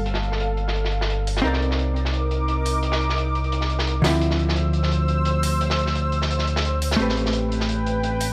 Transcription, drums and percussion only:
0.06 closed hi-hat
0.14 snare
0.23 closed hi-hat
0.32 snare
0.40 closed hi-hat
0.57 closed hi-hat
0.68 snare
0.75 closed hi-hat
0.85 snare
0.92 closed hi-hat
1.01 snare
1.10 closed hi-hat
1.27 closed hi-hat, open hi-hat
1.37 snare
1.45 closed hi-hat
1.54 snare
1.62 closed hi-hat
1.71 snare
1.79 closed hi-hat
1.96 closed hi-hat
2.05 snare
2.14 closed hi-hat
2.31 closed hi-hat
2.48 closed hi-hat
2.65 closed hi-hat, open hi-hat
2.83 closed hi-hat
2.92 snare
3.01 closed hi-hat
3.09 snare
3.18 closed hi-hat
3.35 closed hi-hat
3.44 closed hi-hat
3.52 closed hi-hat
3.61 snare
3.70 closed hi-hat
3.79 snare
3.87 closed hi-hat
4.04 snare, closed hi-hat, open hi-hat
4.21 closed hi-hat
4.31 snare
4.39 closed hi-hat
4.49 snare
4.56 closed hi-hat
4.73 closed hi-hat
4.83 snare
4.91 closed hi-hat
5.08 closed hi-hat
5.25 closed hi-hat
5.43 closed hi-hat, open hi-hat
5.61 closed hi-hat
5.70 snare
5.79 closed hi-hat
5.86 snare
5.95 closed hi-hat
6.12 closed hi-hat
6.22 snare
6.30 closed hi-hat
6.39 snare
6.47 closed hi-hat
6.56 snare
6.65 closed hi-hat
6.82 closed hi-hat, open hi-hat
6.91 snare
6.99 closed hi-hat
7.09 snare
7.17 closed hi-hat
7.26 snare
7.33 closed hi-hat
7.52 closed hi-hat
7.60 snare
7.69 closed hi-hat
7.87 closed hi-hat
8.04 closed hi-hat
8.20 closed hi-hat, open hi-hat

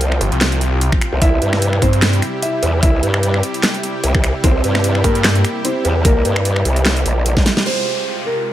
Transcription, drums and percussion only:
0.01 closed hi-hat
0.12 finger snap
0.21 closed hi-hat
0.32 closed hi-hat
0.41 snare, clap, closed hi-hat
0.52 closed hi-hat
0.61 closed hi-hat
0.81 closed hi-hat
0.92 finger snap, kick
1.01 finger snap, closed hi-hat
1.22 kick, closed hi-hat
1.42 closed hi-hat
1.53 finger snap, snare
1.62 closed hi-hat
1.73 finger snap
1.82 kick, closed hi-hat
1.93 closed hi-hat
2.02 finger snap, snare, clap, closed hi-hat
2.13 closed hi-hat
2.22 finger snap, closed hi-hat
2.42 closed hi-hat
2.63 closed hi-hat
2.83 kick, closed hi-hat
3.03 closed hi-hat
3.14 finger snap
3.23 closed hi-hat
3.34 finger snap
3.43 closed hi-hat
3.54 closed hi-hat
3.63 snare, clap, closed hi-hat
3.74 closed hi-hat
3.83 closed hi-hat
4.04 closed hi-hat
4.15 finger snap, kick
4.24 finger snap, closed hi-hat
4.44 kick, closed hi-hat
4.64 closed hi-hat
4.75 finger snap, snare
4.84 closed hi-hat
4.95 finger snap
5.04 kick, closed hi-hat
5.15 closed hi-hat
5.24 finger snap, snare, clap, closed hi-hat
5.35 closed hi-hat
5.45 finger snap, closed hi-hat
5.65 closed hi-hat
5.85 closed hi-hat
6.05 kick, closed hi-hat
6.25 closed hi-hat
6.36 finger snap
6.45 closed hi-hat
6.56 finger snap
6.65 closed hi-hat
6.76 closed hi-hat
6.86 snare, clap, closed hi-hat
6.97 closed hi-hat
7.06 closed hi-hat
7.26 closed hi-hat
7.37 kick, snare
7.46 snare, closed hi-hat
7.57 snare
7.66 crash

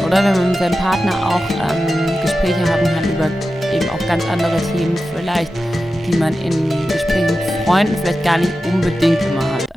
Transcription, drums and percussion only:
0.14 high conga, short guiro, maracas
0.34 high bongo, high conga, long guiro, maracas
0.53 high bongo, high conga, maracas
0.72 high bongo, high conga, short guiro, claves, maracas
0.92 high conga, short guiro, maracas
1.10 high bongo, high conga, long guiro, maracas
1.30 high bongo, high conga, claves, maracas
1.49 high bongo, low bongo, high conga, short guiro, maracas
1.68 high bongo, short guiro, maracas
1.87 high bongo, high conga, long guiro, claves, maracas
2.07 high conga, maracas
2.25 high bongo, high conga, short guiro, maracas
2.45 high conga, short guiro, maracas
2.64 high bongo, high conga, low conga, long guiro, claves, maracas
2.84 high conga, low conga, maracas
3.03 high bongo, low bongo, high conga, short guiro, claves, maracas
3.22 high conga, short guiro, maracas
3.41 high bongo, high conga, long guiro, maracas
3.61 high bongo, high conga, maracas
3.80 high bongo, high conga, short guiro, claves, maracas
3.99 high conga, short guiro, maracas
4.19 high bongo, high conga, long guiro, maracas
4.39 high bongo, high conga, claves, maracas
4.58 high bongo, low bongo, high conga, short guiro, maracas
4.77 high bongo, high conga, short guiro, maracas
4.96 high bongo, high conga, long guiro, claves, maracas
5.16 high conga, maracas
5.35 high bongo, high conga, short guiro, maracas
5.54 high conga, short guiro, maracas
5.73 high bongo, high conga, low conga, long guiro, claves, maracas
5.93 high conga, low conga, maracas
6.12 high bongo, low bongo, high conga, short guiro, claves, maracas
6.32 high conga, short guiro, maracas
6.51 high bongo, high conga, long guiro, maracas
6.70 high bongo, high conga, maracas
6.89 high bongo, high conga, short guiro, claves, maracas
7.08 high bongo, high conga, short guiro, maracas
7.28 high bongo, high conga, long guiro, maracas
7.47 low bongo, high conga, claves, maracas
7.66 low bongo, high conga, short guiro, maracas
7.85 low bongo, high conga, short guiro, maracas
8.05 cowbell, high conga, long guiro, claves, maracas
8.24 high conga, maracas
8.43 cowbell, high conga, short guiro, maracas
8.63 high conga, short guiro, maracas
8.82 cowbell, high conga, low conga, long guiro, claves, maracas
9.02 high conga, maracas
9.21 cowbell, high conga, short guiro, claves, maracas
9.40 high conga, short guiro, maracas
9.59 cowbell, high conga, long guiro, maracas

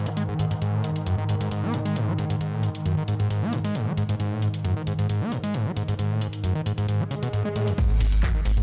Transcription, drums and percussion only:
0.06 closed hi-hat
0.17 closed hi-hat
0.39 closed hi-hat
0.51 closed hi-hat
0.62 closed hi-hat
0.84 closed hi-hat
0.96 closed hi-hat
1.06 closed hi-hat
1.29 closed hi-hat
1.41 closed hi-hat
1.51 closed hi-hat
1.74 closed hi-hat
1.86 closed hi-hat
1.96 closed hi-hat
2.18 closed hi-hat
2.30 closed hi-hat
2.41 closed hi-hat
2.63 closed hi-hat
2.75 closed hi-hat
2.86 closed hi-hat
3.08 closed hi-hat
3.20 closed hi-hat
3.30 closed hi-hat
3.53 closed hi-hat
3.65 closed hi-hat
3.75 closed hi-hat
3.97 closed hi-hat
4.09 closed hi-hat
4.20 closed hi-hat
4.42 closed hi-hat
4.54 closed hi-hat
4.65 closed hi-hat
4.87 closed hi-hat
4.99 closed hi-hat
5.09 closed hi-hat
5.32 closed hi-hat
5.44 closed hi-hat
5.54 closed hi-hat
5.77 closed hi-hat
5.88 closed hi-hat
5.99 closed hi-hat
6.21 closed hi-hat
6.33 closed hi-hat
6.44 closed hi-hat
6.66 closed hi-hat
6.78 closed hi-hat
6.88 closed hi-hat
7.11 closed hi-hat
7.23 closed hi-hat
7.33 closed hi-hat
7.56 closed hi-hat
7.67 closed hi-hat
7.78 kick, closed hi-hat, ride, crash
8.00 closed hi-hat, open hi-hat
8.12 snare, closed hi-hat
8.23 kick, snare, clap, closed hi-hat, ride
8.45 closed hi-hat, open hi-hat
8.57 closed hi-hat

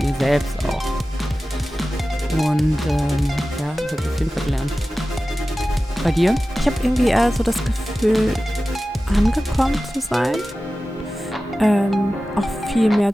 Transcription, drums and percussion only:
0.01 kick, closed hi-hat
0.04 closed hi-hat
0.07 closed hi-hat
0.21 snare, closed hi-hat, ride
0.41 closed hi-hat
0.60 closed hi-hat
0.71 closed hi-hat
0.80 closed hi-hat
0.84 closed hi-hat
0.87 closed hi-hat
1.00 kick, closed hi-hat, ride
1.20 snare, closed hi-hat
1.31 kick
1.40 closed hi-hat
1.51 closed hi-hat
1.60 kick, closed hi-hat
1.63 closed hi-hat
1.66 closed hi-hat
1.80 snare, closed hi-hat, ride
1.99 closed hi-hat
2.19 closed hi-hat
2.30 closed hi-hat
2.39 closed hi-hat
2.43 closed hi-hat
2.46 closed hi-hat
2.59 kick, closed hi-hat, ride
2.79 snare, closed hi-hat
2.90 kick
2.99 closed hi-hat
3.09 closed hi-hat
3.19 kick, closed hi-hat
3.22 closed hi-hat
3.25 closed hi-hat
3.38 snare, closed hi-hat, ride
3.58 closed hi-hat
3.78 closed hi-hat
3.89 closed hi-hat
3.98 closed hi-hat
4.02 closed hi-hat
4.05 closed hi-hat
4.18 kick, closed hi-hat, ride
4.38 snare, closed hi-hat
4.49 kick
4.58 closed hi-hat
4.68 closed hi-hat
4.78 kick, closed hi-hat
4.81 closed hi-hat
4.84 closed hi-hat
4.97 snare, closed hi-hat, ride
5.17 closed hi-hat
5.37 closed hi-hat
5.48 closed hi-hat
5.57 closed hi-hat
5.61 closed hi-hat
5.64 closed hi-hat
5.77 kick, closed hi-hat, ride
5.97 snare, closed hi-hat
6.07 kick
6.17 closed hi-hat
6.27 closed hi-hat
6.37 kick, closed hi-hat
6.40 closed hi-hat
6.43 closed hi-hat
6.57 snare, closed hi-hat, ride
6.76 closed hi-hat
6.96 closed hi-hat
7.07 closed hi-hat
7.16 closed hi-hat
7.20 closed hi-hat
7.23 closed hi-hat
7.36 kick, closed hi-hat, ride
7.56 snare, closed hi-hat
7.66 kick
7.76 closed hi-hat
7.86 closed hi-hat
7.96 kick, closed hi-hat
7.99 closed hi-hat
8.02 closed hi-hat
8.16 snare, closed hi-hat, ride
8.35 closed hi-hat
8.55 closed hi-hat
8.66 closed hi-hat
8.75 closed hi-hat
8.79 closed hi-hat
8.82 closed hi-hat
8.95 kick, closed hi-hat, ride
9.15 snare, closed hi-hat
9.25 kick
9.35 closed hi-hat
9.45 closed hi-hat
9.55 kick, closed hi-hat
9.58 closed hi-hat
9.61 closed hi-hat
9.74 snare, closed hi-hat, ride
9.94 closed hi-hat
10.14 closed hi-hat
10.25 closed hi-hat
10.34 closed hi-hat
10.39 closed hi-hat
10.45 closed hi-hat
10.49 closed hi-hat
11.33 clap
12.92 clap

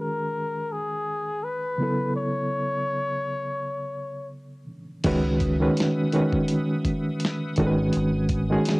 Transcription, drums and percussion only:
5.04 kick, closed hi-hat, crash
5.40 kick, closed hi-hat
5.77 snare, closed hi-hat
6.12 closed hi-hat
6.32 kick
6.48 closed hi-hat
6.85 kick, closed hi-hat
7.20 closed hi-hat
7.25 snare
7.56 kick, closed hi-hat
7.93 closed hi-hat
8.29 kick, closed hi-hat
8.65 snare, closed hi-hat

